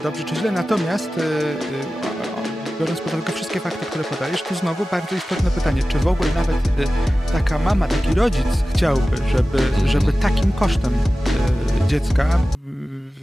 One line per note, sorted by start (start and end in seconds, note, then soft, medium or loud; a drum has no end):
0.05 0.34 E1 medium
0.05 0.33 B3 medium
0.05 0.33 E4 medium
0.05 0.33 A4 medium
0.05 0.33 D5 medium
0.05 0.33 G#5 medium
0.14 closed hi-hat medium
0.35 0.66 E1 medium
0.35 0.65 B3 medium
0.35 0.65 E4 medium
0.35 0.65 A4 medium
0.35 0.65 D5 medium
0.35 0.65 F#5 loud
0.35 snare medium
0.35 closed hi-hat medium
0.56 closed hi-hat medium
0.68 0.97 E1 loud
0.68 0.96 B3 medium
0.68 0.96 E4 medium
0.68 0.96 A4 medium
0.68 0.96 D5 medium
0.68 0.96 G#5 loud
0.77 snare medium
0.77 closed hi-hat medium
0.98 1.29 E1 loud
0.98 1.28 B3 medium
0.98 1.28 E4 medium
0.98 1.28 A4 medium
0.98 1.28 D5 medium
0.98 1.28 E5 medium
0.98 closed hi-hat medium
1.19 snare medium
1.19 closed hi-hat medium
1.31 1.71 E1 loud
1.31 1.70 B3 loud
1.31 1.70 E4 medium
1.31 1.70 A4 medium
1.31 1.70 D5 medium
1.31 1.70 G#5 loud
1.40 closed hi-hat medium
1.61 snare medium
1.61 closed hi-hat medium
1.73 2.01 E1 loud
1.73 2.01 B3 medium
1.73 2.01 E4 medium
1.73 2.01 A4 medium
1.73 2.01 D5 medium
1.73 2.01 G#5 medium
1.82 closed hi-hat medium
2.03 2.34 F#1 medium
2.03 2.33 A3 medium
2.03 2.33 E4 medium
2.03 2.33 G#4 medium
2.03 2.33 C#5 medium
2.03 2.33 F#5 medium
2.03 snare medium
2.03 closed hi-hat medium
2.24 snare medium
2.24 closed hi-hat medium
2.36 2.64 F#1 medium
2.36 2.64 A3 medium
2.36 2.64 E4 medium
2.36 2.64 G#4 medium
2.36 2.64 C#5 medium
2.36 2.64 G#5 medium
2.45 snare medium
2.45 closed hi-hat medium
2.66 2.85 F#1 medium
2.66 2.86 A3 medium
2.66 2.86 E4 medium
2.66 2.86 G#4 medium
2.66 2.86 C#5 medium
2.66 2.86 E5 medium
2.66 snare medium
2.66 closed hi-hat medium
2.87 3.18 F#1 medium
2.87 3.17 A3 medium
2.87 3.17 E4 medium
2.87 3.17 G#4 medium
2.87 3.17 C#5 medium
2.87 3.17 F#5 medium
2.87 snare medium
2.87 closed hi-hat medium
3.08 snare medium
3.08 closed hi-hat medium
3.20 3.48 F#1 loud
3.20 3.48 A3 medium
3.20 3.48 E4 medium
3.20 3.48 G#4 medium
3.20 3.48 C#5 medium
3.20 3.48 G#5 loud
3.29 snare medium
3.29 closed hi-hat medium
3.50 3.69 F#1 loud
3.50 3.70 A3 medium
3.50 3.70 E4 medium
3.50 3.70 G#4 medium
3.50 3.70 C#5 medium
3.50 3.70 E5 medium
3.50 snare medium
3.50 closed hi-hat medium
3.71 4.01 F#1 loud
3.71 4.01 A3 medium
3.71 4.01 E4 medium
3.71 4.01 G#4 medium
3.71 4.01 C#5 medium
3.71 4.01 F#5 medium
3.71 snare medium
3.71 closed hi-hat medium
3.83 snare medium
3.92 snare loud
3.92 closed hi-hat medium
4.04 4.12 A3 loud
4.04 4.12 E4 medium
4.04 4.12 G#4 medium
4.04 4.12 C#5 medium
4.04 4.12 G#5 loud
4.04 snare medium
4.13 4.43 F#1 loud
4.13 4.43 A3 medium
4.13 4.43 E4 medium
4.13 4.43 G#4 medium
4.13 4.43 C#5 medium
4.13 4.43 F#5 medium
4.13 snare loud
4.13 closed hi-hat medium
4.25 snare medium
4.34 snare loud
4.34 closed hi-hat medium
4.46 4.54 A3 medium
4.46 4.54 E4 medium
4.46 4.54 G#4 medium
4.46 4.54 C#5 medium
4.46 4.54 G#5 loud
4.46 snare medium
4.55 4.75 A3 medium
4.55 4.75 E4 medium
4.55 4.75 G#4 medium
4.55 4.75 C#5 medium
4.55 4.75 F#5 loud
4.76 4.96 A3 medium
4.76 4.96 E4 medium
4.76 4.96 G#4 medium
4.76 4.96 C#5 medium
4.76 4.96 F#5 loud
4.97 5.17 A3 medium
4.97 5.17 E4 medium
4.97 5.17 G#4 medium
4.97 5.17 C#5 medium
4.97 5.17 F#5 loud
5.09 snare medium
5.18 5.38 A3 medium
5.18 5.38 E4 medium
5.18 5.38 G#4 medium
5.18 5.37 C#5 medium
5.18 5.38 F#5 loud
5.18 snare medium
5.30 snare medium
5.39 5.69 E1 medium
5.39 5.69 B3 medium
5.39 5.69 E4 medium
5.39 5.69 A4 medium
5.39 5.69 D5 medium
5.39 5.69 F#5 loud
5.39 kick loud
5.39 closed hi-hat medium
5.39 crash loud
5.60 closed hi-hat medium
5.72 6.00 E1 medium
5.72 6.00 B3 loud
5.72 6.00 E4 medium
5.72 6.00 A4 medium
5.72 6.00 D5 medium
5.72 6.00 G#5 loud
5.72 kick medium
5.81 closed hi-hat medium
6.02 6.32 E1 loud
6.02 6.32 B3 medium
6.02 6.32 E4 medium
6.02 6.32 A4 medium
6.02 6.32 D5 medium
6.02 6.32 E5 medium
6.02 kick loud
6.02 closed hi-hat medium
6.23 snare loud
6.23 closed hi-hat medium
6.35 6.74 E1 loud
6.35 6.74 B3 medium
6.35 6.74 E4 medium
6.35 6.74 A4 medium
6.35 6.74 D5 medium
6.35 6.74 G#5 loud
6.44 closed hi-hat medium
6.65 kick loud
6.65 closed hi-hat medium
6.76 7.05 E1 loud
6.76 7.05 B3 medium
6.76 7.05 E4 medium
6.76 7.05 A4 medium
6.76 7.05 D5 medium
6.76 7.05 G#5 medium
6.86 closed hi-hat medium
7.07 7.37 E1 medium
7.07 7.37 B3 medium
7.07 7.37 E4 medium
7.07 7.37 A4 medium
7.07 7.37 D5 medium
7.07 7.37 F#5 loud
7.07 kick loud
7.07 closed hi-hat medium
7.28 closed hi-hat medium
7.40 7.68 E1 medium
7.40 7.68 B3 loud
7.40 7.68 E4 medium
7.40 7.68 A4 medium
7.40 7.68 D5 medium
7.40 7.68 G#5 loud
7.40 kick medium
7.49 closed hi-hat medium
7.70 8.00 E1 loud
7.70 8.00 B3 medium
7.70 8.00 E4 medium
7.70 8.00 A4 medium
7.70 8.00 D5 medium
7.70 8.00 E5 medium
7.70 kick loud
7.70 closed hi-hat medium
7.91 snare loud
7.91 closed hi-hat medium
8.02 8.42 E1 loud
8.02 8.42 B3 medium
8.02 8.42 E4 medium
8.02 8.42 A4 medium
8.02 8.42 D5 medium
8.02 8.42 G#5 loud
8.12 kick loud
8.12 closed hi-hat medium
8.33 closed hi-hat medium
8.44 8.73 E1 medium
8.44 8.72 B3 medium
8.44 8.72 E4 medium
8.44 8.72 A4 medium
8.44 8.72 D5 medium
8.44 8.72 G#5 medium
8.54 kick medium
8.54 closed hi-hat medium
8.75 9.05 F#1 loud
8.75 9.05 A3 medium
8.75 9.05 E4 medium
8.75 9.05 G#4 medium
8.75 9.05 C#5 medium
8.75 9.05 F#5 loud
8.75 kick loud
8.75 closed hi-hat medium
8.96 closed hi-hat medium
9.07 9.36 F#1 loud
9.07 9.35 A3 loud
9.07 9.35 E4 medium
9.07 9.35 G#4 medium
9.07 9.35 C#5 medium
9.07 9.35 G#5 loud
9.07 kick medium
9.17 closed hi-hat medium
9.38 9.68 F#1 loud
9.38 9.67 A3 medium
9.38 9.67 E4 medium
9.38 9.67 G#4 medium
9.38 9.67 C#5 medium
9.38 9.67 E5 medium
9.38 kick loud
9.38 closed hi-hat medium
9.59 snare loud
9.59 closed hi-hat medium
9.70 10.10 F#1 loud
9.70 10.09 A3 loud
9.70 10.09 E4 medium
9.70 10.09 G#4 medium
9.70 10.09 C#5 medium
9.70 10.09 G#5 loud
9.79 closed hi-hat medium
10.00 kick loud
10.00 closed hi-hat medium
10.12 10.41 F#1 loud
10.12 10.40 A3 medium
10.12 10.40 E4 medium
10.12 10.40 G#4 medium
10.12 10.40 C#5 medium
10.12 10.40 G#5 medium
10.21 closed hi-hat medium
10.42 10.73 F#1 medium
10.42 10.72 A3 medium
10.42 10.72 E4 medium
10.42 10.72 G#4 medium
10.42 10.72 C#5 medium
10.42 10.72 F#5 loud
10.42 kick loud
10.42 closed hi-hat medium
10.63 closed hi-hat medium
10.75 11.04 F#1 loud
10.75 11.03 A3 loud
10.75 11.03 E4 medium
10.75 11.03 G#4 medium
10.75 11.03 C#5 medium
10.75 11.03 G#5 loud
10.75 kick medium
10.84 closed hi-hat medium
11.05 11.36 F#1 medium
11.05 11.35 A3 medium
11.05 11.35 E4 medium
11.05 11.35 G#4 medium
11.05 11.35 C#5 medium
11.05 11.35 E5 medium
11.05 kick loud
11.05 closed hi-hat medium
11.26 snare loud
11.26 closed hi-hat medium
11.38 11.46 F#1 loud
11.38 11.46 A3 loud
11.38 11.46 E4 medium
11.38 11.46 G#4 medium
11.38 11.46 C#5 medium
11.38 11.46 G#5 loud
11.47 11.78 F#1 loud
11.47 11.77 A3 loud
11.47 11.77 E4 medium
11.47 11.77 G#4 medium
11.47 11.77 C#5 medium
11.47 11.77 A5 loud
11.47 kick loud
11.47 closed hi-hat medium
11.68 closed hi-hat medium
11.80 11.87 F#2 loud
11.80 11.87 A3 medium
11.80 11.87 E4 medium
11.80 11.87 G#4 medium
11.80 11.87 C#5 medium
11.80 11.87 E5 loud
11.89 12.12 F#1 medium
11.89 12.08 A3 medium
11.89 12.08 E4 medium
11.89 12.08 G#4 medium
11.89 12.08 C#5 medium
11.89 12.08 G#5 medium
11.89 kick medium
11.89 closed hi-hat medium
12.10 12.41 B1 medium
12.10 12.40 B3 medium
12.10 12.40 D4 medium
12.10 12.40 A4 medium
12.10 12.40 C#5 medium
12.10 12.40 F#5 medium
12.10 kick loud
12.10 closed hi-hat medium
12.31 closed hi-hat medium
12.43 12.55 B1 medium
12.43 12.55 B3 loud
12.43 12.55 D4 medium
12.43 12.55 A4 medium
12.43 12.55 C#5 medium
12.43 12.55 G#5 loud
12.43 kick medium